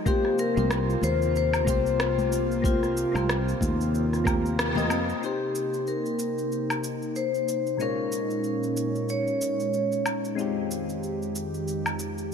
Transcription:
0.05 analog synth pad C3 A#3 F4, synth keys A#3 C4 F4 G4 C5, vibraphone G4, kick, high conga, shaker
0.25 cross-stick
0.38 vibraphone A#4, shaker
0.55 fretless electric bass C2, synth keys A#3 C4 F4 G4, high conga, shaker
0.59 synth keys C5
0.71 cross-stick, shaker
0.90 shaker
1.02 fretless electric bass D#2, vibraphone C5, high conga, shaker
1.22 shaker
1.36 vibraphone C5, shaker
1.53 low woodblock, shaker
1.65 fretless electric bass C2, synth keys A#3 C4 F4 G4, kick, high conga, shaker
1.70 synth keys C5
1.86 shaker
2.00 cross-stick, shaker
2.18 high conga, shaker
2.32 shaker
2.52 shaker
2.62 synth keys A#3 C4 F4 G4 C5, vibraphone F4, kick, high conga, shaker
2.83 cross-stick, shaker
2.97 shaker
3.12 fretless electric bass C2, synth keys A#3 C4 F4 G4, high conga, low woodblock
3.16 synth keys C5, shaker
3.29 cross-stick, shaker
3.48 shaker
3.61 fretless electric bass D#2, kick, high conga, shaker
3.81 shaker
3.95 shaker
4.13 cross-stick, shaker
4.24 synth keys A#3 C4 F4 G4 A#4, kick, high conga, low woodblock, shaker
4.46 shaker
4.59 cross-stick, shaker
4.75 synth keys A#3 C4 F4 G4 D#5, high conga, low conga, shaker
4.89 fretless electric bass F2, synth keys A#3 C4 F4 G4 D#5, low woodblock, shaker
5.09 shaker
5.20 analog synth pad C3 A#3 D#4, synth keys A#3 C4 D#4 G4, vibraphone G4, shaker
5.26 synth keys C5
5.55 shaker
5.74 shaker
5.87 vibraphone A#4, shaker
6.06 shaker
6.19 shaker
6.38 shaker
6.52 shaker
6.70 low woodblock, shaker
6.84 shaker
7.02 shaker
7.16 vibraphone C5, shaker
7.34 shaker
7.48 shaker
7.67 shaker
7.77 synth keys A#2 G#3 C#4 D#4, analog synth pad A#2 G#3 C#4 C#5, vibraphone A#4, shaker
7.82 synth keys F4 C#5
8.12 shaker
8.30 shaker
8.44 shaker
8.63 shaker
8.77 shaker
8.95 shaker
9.09 vibraphone C#5, shaker
9.27 shaker
9.41 shaker
9.60 shaker
9.73 shaker
9.92 shaker
10.06 low woodblock, shaker
10.25 shaker
10.35 analog synth pad F2 D#3 G4, synth keys G#3 C4 D#4 F4, shaker
10.41 synth keys G4
10.71 shaker
10.89 shaker
11.03 shaker
11.22 shaker
11.35 shaker
11.54 shaker
11.68 shaker
11.86 low woodblock, shaker
11.99 shaker
12.18 shaker

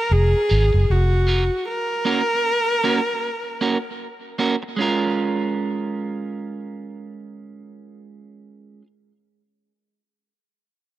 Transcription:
Already playing: viola A#4
0.11 fingered electric bass F1, viola G#4
0.49 fingered electric bass G#1, clean electric guitar A#3 C#4 F4 A#4
0.73 fingered electric bass F#1, muted clean electric guitar stroke
0.90 fingered electric bass F1, viola F#4
1.27 clean electric guitar A#3 C#4 F4 A#4
1.68 viola A#4
2.05 clean electric guitar A#3 C#4 F#4 A#4
2.84 clean electric guitar A#3 C#4 F#4 A#4
3.61 clean electric guitar A#3 C#4 F#4 A#4
4.39 clean electric guitar A#3 C#4 F#4 A#4
4.63 muted clean electric guitar stroke
4.77 clean electric guitar G#3 C#4 F4
4.82 clean electric guitar A#4

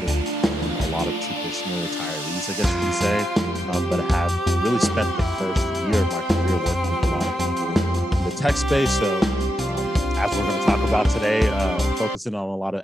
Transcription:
Already playing: string machine D4 D5 F5 A5, riser
0.07 analog synth bass D2, fm electric piano F3 A3 D4 F4, closed hi-hat
0.26 closed hi-hat
0.43 analog synth bass D2, snare, closed hi-hat
0.62 fm electric piano F3 A3 D4 F4, closed hi-hat
0.80 analog synth bass D2, kick, closed hi-hat
0.99 fm electric piano F3 A3 D4 F4, closed hi-hat
2.63 analog synth bass F2, fm electric piano F3 G3 C4 F4, tenor saxophone F4, string machine G4 C5 G5 C6, kick, closed hi-hat, crash
2.82 closed hi-hat
3.00 analog synth bass F2, fm electric piano F3 G3 C4 F4, closed hi-hat
3.19 closed hi-hat
3.36 analog synth bass F2, snare, closed hi-hat
3.55 fm electric piano F3 G3 C4 F4, closed hi-hat
3.73 analog synth bass F2, tenor saxophone G4, closed hi-hat
3.92 fm electric piano F3 G3 C4 F4, closed hi-hat
4.10 analog synth bass F2, fm electric piano F3 G3 C4 F4, kick, closed hi-hat
4.29 closed hi-hat
4.46 analog synth bass F2, fm electric piano F3 G3 C4 F4, closed hi-hat
4.65 closed hi-hat
4.83 analog synth bass F2, snare, closed hi-hat
5.01 fm electric piano F3 G3 C4 F4, closed hi-hat
5.19 analog synth bass F2, tenor saxophone E4, kick, open hi-hat
5.38 fm electric piano F3 G3 C4 G4, closed hi-hat
5.56 analog synth bass F2, fm electric piano F3 G3 C4 G4, kick, closed hi-hat
5.75 closed hi-hat
5.93 analog synth bass F2, fm electric piano F3 G3 C4 F4, tenor saxophone C4, closed hi-hat
6.11 closed hi-hat
6.29 analog synth bass F2, snare, closed hi-hat
6.48 fm electric piano F3 G3 C4 F4, closed hi-hat
6.66 analog synth bass F2, kick, closed hi-hat
6.84 fm electric piano F3 G3 C4 F4, closed hi-hat
7.03 analog synth bass F2, fm electric piano F3 G3 C4 F4, kick, closed hi-hat
7.20 snare, closed hi-hat
7.39 analog synth bass F2, fm electric piano F3 G3 C4 F4, closed hi-hat
7.57 closed hi-hat
7.76 analog synth bass F2, snare, closed hi-hat
7.94 fm electric piano F3 G3 C4 F4, closed hi-hat
8.12 analog synth bass F2, kick, open hi-hat
8.31 fm electric piano F3 G3 C4 G4, closed hi-hat
8.49 analog synth bass C2, fm electric piano G3 C4 D4 G4, tenor saxophone G4, string machine C5 D5, kick, closed hi-hat
8.68 closed hi-hat
8.85 analog synth bass C2, fm electric piano G3 C4 D4 G4, closed hi-hat
9.04 closed hi-hat
9.22 analog synth bass C2, snare, closed hi-hat
9.40 fm electric piano G3 C4 D4 G4, closed hi-hat
9.59 analog synth bass C2, tenor saxophone F4, closed hi-hat
9.77 fm electric piano G3 C4 D4 G4, closed hi-hat
9.95 analog synth bass C2, fm electric piano G3 C4 D4 G4, kick, closed hi-hat
10.14 closed hi-hat
10.32 analog synth bass C2, fm electric piano G3 C4 D4 G4, closed hi-hat
10.50 closed hi-hat
10.68 analog synth bass C2, snare, closed hi-hat
10.87 fm electric piano G3 C4 D4 G4, closed hi-hat
11.05 analog synth bass C2, tenor saxophone D4, kick, open hi-hat
11.23 fm electric piano G3 C4 D4 A4, closed hi-hat
11.42 analog synth bass C2, fm electric piano G3 C4 D4 G4, kick, closed hi-hat
11.59 closed hi-hat
11.78 analog synth bass C2, fm electric piano G3 C4 D4 G4, tenor saxophone C4, closed hi-hat
11.97 closed hi-hat

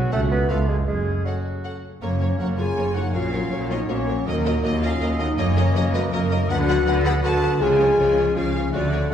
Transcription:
Already playing: harp C#3 G#4, bassoon F#3, clarinet F#4, oboe F#4
0.00 harp A3 C#4
0.08 harp F#4, french horn section F#4 A4, clarinet F#4, violin section F#5
0.12 cello section C#2, double bass section C#2, bassoon A3, oboe A4, viola section A4, violin section C#5
0.31 harp C#3, bassoon B3, oboe B4
0.36 harp B3
0.41 harp C#4
0.45 harp F4, clarinet F4
0.49 cello section C#2, double bass section C#2, bassoon A3, oboe A4, french horn section B4, viola section B4, violin section C#5 F5
0.69 harp F#2, bassoon G#3, oboe G#4
0.74 harp A3
0.78 harp C#4
0.83 harp F#4
0.87 double bass section F#1, cello section F#2, bassoon G#3, clarinet C#4, oboe G#4
1.25 bassoon F#3, french horn section F#4 A4, oboe F#4, viola section A4, violin section C#5 F#5
1.63 french horn section F#4 A4, viola section A4, violin section C#5 F#5
2.01 double bass section F#1, cello section F#2, harp F#2, viola section A#3 A#4, bassoon A#3, clarinet A#3, french horn section C#4, flute C#5, violin section C#5, oboe C#5
2.11 harp C#3
2.20 harp F#3, viola section A#3 A#4, violin section C#5
2.30 harp C#4
2.38 double bass section F#1, cello section F#2, viola section A#3 A#4, clarinet C#4, french horn section F#4, harp A#4, violin section C#5 F#5, flute F#5
2.49 harp F#4
2.57 viola section A#3 A#4, clarinet F4, french horn section G#4, harp C#5, violin section C#5 G#5, flute G#5
2.67 harp A#5
2.76 double bass section F#1, cello section F#2, viola section A#3 A#4, harp C#5, violin section C#5
2.85 harp F#4
2.94 viola section A#3 A#4, harp C#4, clarinet D#4, french horn section F#4, violin section C#5 F#5, flute F#5
3.04 harp F#3
3.14 double bass section A#1, harp A#2, cello section A#2, bassoon F#3, viola section F#3 A#4, clarinet C#4, french horn section F4, violin section C#5 F5, flute F5
3.24 harp A#3
3.32 harp F#3, viola section F#3 A#4, violin section C#5
3.42 harp C#4
3.51 double bass section A#1, cello section A#2, viola section F#3 A#4, harp A#4, violin section C#5
3.61 harp F#4
3.69 viola section F#3 A#4, clarinet B3, french horn section D#4, harp C#5, violin section C#5 D#5, flute D#5
3.79 harp A#5
3.88 double bass section A#1, cello section A#2, viola section F#3 A#4, clarinet A#3, french horn section C#4, harp C#5, violin section C#5, flute D#5
3.94 harp F#4, flute C#5
4.07 viola section F#3 A#4, harp C#4, violin section C#5
4.17 harp F#3
4.26 cello section D#2, double bass section D#2, harp D#3, viola section F#3 A#4, clarinet F#3, french horn section A#3, violin section A#4 D#5, flute A#4, oboe D#5
4.35 harp F#3
4.44 viola section F#3 A#4, harp D#4, violin section D#5
4.54 harp A#4
4.63 cello section D#2, double bass section D#2, viola section F#3 A#4, clarinet A#3, french horn section D#4, harp F#4, violin section D#5, flute D#5
4.81 viola section F#3 A#4, clarinet C#4, french horn section F4, violin section D#5 F5, flute F5, harp A#5
4.91 harp F#5
5.00 cello section D#2, double bass section D#2, viola section F#3 A#4, violin section D#5, harp A#5
5.10 harp D#5
5.19 viola section F#3 A#4, clarinet B3, french horn section D#4, harp A#4, violin section D#5, flute D#5
5.29 harp D#4
5.38 double bass section F#1, cello section F#2, harp F#2, viola section F#3 A#4, clarinet A#3, bassoon A#3, french horn section C#4, violin section C#5 D#5, flute C#5
5.47 harp D#3
5.56 harp F#3, viola section F#3 A#4, flute D#5, violin section D#5
5.61 flute C#5
5.65 harp D#4
5.73 double bass section F#1, cello section F#2, viola section F#3 A#4, harp A#4, flute B4, violin section D#5
5.78 flute C#5
5.84 harp F#4
5.93 viola section F#3 A#4, clarinet G#3, french horn section B3, violin section B4 D#5, flute B4, harp D#5
6.02 harp A#5
6.11 double bass section F#1, cello section F#2, clarinet F#3, viola section F#3 A#4, french horn section A#3, flute A#4, violin section A#4 D#5, harp D#5
6.21 harp F#4
6.31 viola section F#3 A#4, harp D#4, violin section D#5
6.40 harp F#3
6.48 double bass section D2, cello section D3, harp D3, viola section F#3 B4, bassoon B3, clarinet D4, french horn section F#4, flute F#5, oboe F#5, violin section F#5
6.59 harp D4
6.68 harp F#3, viola section F#3 B4, violin section F#5
6.86 double bass section D2, cello section D3, viola section F#3 B4, harp B4, violin section F#5
6.96 harp F#4
7.04 viola section F#3 B4, clarinet G#4, french horn section B4, harp F#5, violin section F#5 B5, flute B5
7.15 harp B5
7.22 double bass section D2, cello section D3, viola section F#3 B4, clarinet F#4, french horn section A4, violin section F#5 A5, harp F#5, flute A5 B5
7.33 harp F#4
7.42 harp F#3, viola section F#3 B4, violin section F#5
7.52 harp D4
7.60 double bass section C#2, harp C#3, cello section C#3, viola section F3 G#4, bassoon G#3, clarinet F4, french horn section G#4, violin section C#5 G#5, oboe F5, flute G#5
7.71 harp F3
7.79 viola section F3 G#4, harp C#4, violin section C#5
7.97 double bass section C#2, cello section C#3, viola section F3 G#4, harp F4, violin section C#5
8.08 harp C#5
8.17 viola section F3 G#4, violin section C#5, harp G#5
8.26 harp F5
8.35 double bass section C#2, cello section C#3, viola section F3 G#4, clarinet C#4, french horn section F4, violin section C#5 F5, flute F5, harp G#5
8.45 harp C#5
8.53 viola section F3 G#4, harp G#4, violin section C#5
8.64 harp C#4
8.72 double bass section D2, cello section D3, harp D3, clarinet A3, bassoon A3, viola section A3 F#4, french horn section D4, violin section C#5 D5, flute D5, oboe F#5
8.83 harp A3
8.92 viola section A3 F#4, harp C#4, violin section C#5
9.02 harp F#4
9.10 double bass section D2, cello section D3, bassoon A3, clarinet D4, french horn section F#4, viola section F#4, oboe F#5, flute F#5

